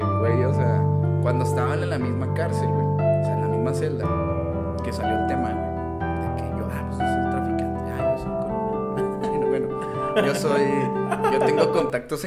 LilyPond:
\new Staff \with { instrumentName = "Harp" } { \time 4/4 \key g \major \tempo 4 = 61 << { d''2 c''4 e''4 | d''4 fis''4 g''4 fis''4 | e''2 d''2 | } \\ { <g, g'>16 d16 a16 c'16 f'16 a'16 f'16 c'16 g,16 d16 a16 c'16 f'16 a'16 f'16 c'16 | e,16 b,16 g16 b16 e'16 g'16 e'16 b16 e,16 b,16 g16 b16 e'16 g'16 e'16 b16 | c16 g16 a16 d'16 g'16 a'16 g'16 d'16 c16 g16 a16 d'16 g'16 a'16 g'16 d'16 | } >> }